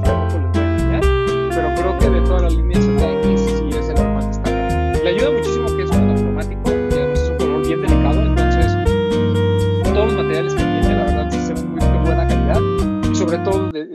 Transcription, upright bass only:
\new Staff \with { instrumentName = "Upright bass" } { \clef bass \time 4/4 \key c \minor \tempo 4 = 122 f,4. c,8 c,16 r16 c,4. | bes,,4. bes,,8 ees,16 r16 bes,,4. | aes,,4. ees,8 ees,16 r16 ees,4. | g,,4. d,8 d,16 r16 d,4. |
c,4. g,8 g,16 r16 g,4. | d,4. aes,8 g,,16 r16 d,4. | c,4. g,8 g,16 r16 g,4. | }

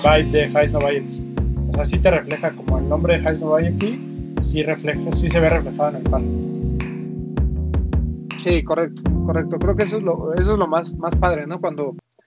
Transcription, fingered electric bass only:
\new Staff \with { instrumentName = "Fingered electric bass" } { \clef bass \time 4/4 \key bes \minor \tempo 4 = 80 bes,,8 r16 aes,,16 r8. c,16 des,8 des,16 r8. ees,8~ | ees,8 r16 g,16 r8. c,16 r8. des,8 r8. | ees,8 r16 c,16 r8. des,16 ees,8 ees,16 r4 r16 | f,8 r16 aes,16 r8. des,16 r8. ees,16 r4 | }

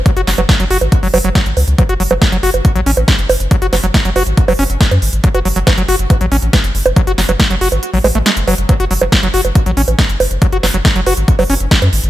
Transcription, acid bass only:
\new Staff \with { instrumentName = "Acid bass" } { \clef bass \time 4/4 \key fis \minor \tempo 4 = 139 fis16 fis'16 fis16 fis16 a16 fis16 fis'16 r8 fis16 fis16 fis16 fis16 r8. | fis16 fis'16 fis16 fis16 a16 fis16 fis'16 r8 fis16 cis'16 r16 gis16 r8. | fis16 fis'16 fis16 fis16 a16 fis16 fis'16 r8 fis16 cis'16 r16 gis16 r8. | fis16 fis'16 fis16 fis16 a16 fis16 fis'16 r8 fis16 cis'16 r16 gis16 r8. |
fis16 fis'16 fis16 fis16 a16 fis16 fis'16 r8 fis16 gis16 a16 gis16 r16 fis16 r16 | fis16 fis'16 fis16 fis16 a16 fis16 fis'16 r8 fis16 cis'16 r16 gis16 r8. | fis16 fis'16 fis16 fis16 a16 fis16 fis'16 r8 fis16 cis'16 r16 gis16 r8. | }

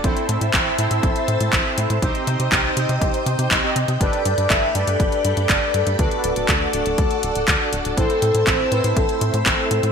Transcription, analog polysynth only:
\new Staff \with { instrumentName = "Analog polysynth" } { \time 4/4 \key a \dorian \tempo 4 = 121 <c' e' a' c''>4. <c' e' a' c''>2~ <c' e' a' c''>8 | <c' ees' g' c''>4. <c' ees' g' c''>4.~ <c' ees' g' c''>16 <c' ees' g' ees''>16 r8 | <d' g' a' b'>4. <d' g' a' b'>2~ <d' g' a' b'>8 | <d' fis' a' d''>4. <d' fis' a' d''>2~ <d' fis' a' d''>8 |
<c' e' a' c''>4. <c' e' a' c''>2~ <c' e' a' c''>8 | }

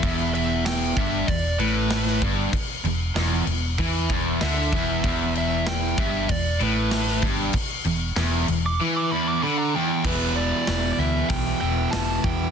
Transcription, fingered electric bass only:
\new Staff \with { instrumentName = "Fingered electric bass" } { \clef bass \time 4/4 \key e \minor \tempo 4 = 96 e,,4. g,,8 e,,8 a,,4 g,,8 | r8 e,,8 e,,8 e,,8 e,8 e,,8 d,8 e,,8 | e,,4. g,,8 e,,8 a,,4 g,,8 | r8 e,,8 e,,8 e,,8 r2 |
e,,4 e,,8 d,8 b,,8 e,,8 e,,8 e,8 | }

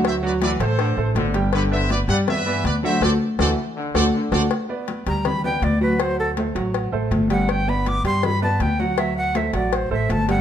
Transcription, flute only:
\new Staff \with { instrumentName = "Flute" } { \time 4/4 \key g \major \tempo 4 = 161 r1 | r1 | r1 | r4. bes''8 b''8 g''8 d''8 b'8 |
c''8 a'8 r2 r8 fis''8 | g''8 b''8 d'''8 c'''8 b''8 a''8 g''8 fis''8 | e''8 fis''8 e''8 d''8 c''8 e''8 a''8 fis''8 | }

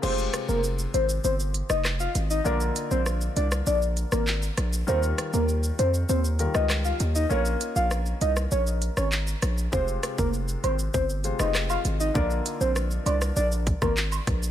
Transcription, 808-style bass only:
\new Staff \with { instrumentName = "808-style bass" } { \clef bass \time 4/4 \key f \minor \tempo 4 = 99 f,,8 r16 f,,8. aes,,8 g,,8. f,,8. aes,,8 | bes,,8 r16 bes,,8. c,8 bes,,8. aes,,8. bes,,8 | ees,8 r16 ees,8. f,8 ees,8. des,8. ees,8 | bes,,8 r16 bes,,8. c,8 bes,,8. aes,,8. bes,,8 |
f,,8 r16 f,,8. aes,,8 g,,8. f,,8. aes,,8 | bes,,8 r16 bes,,8. c,8 bes,,8. aes,,8. bes,,8 | }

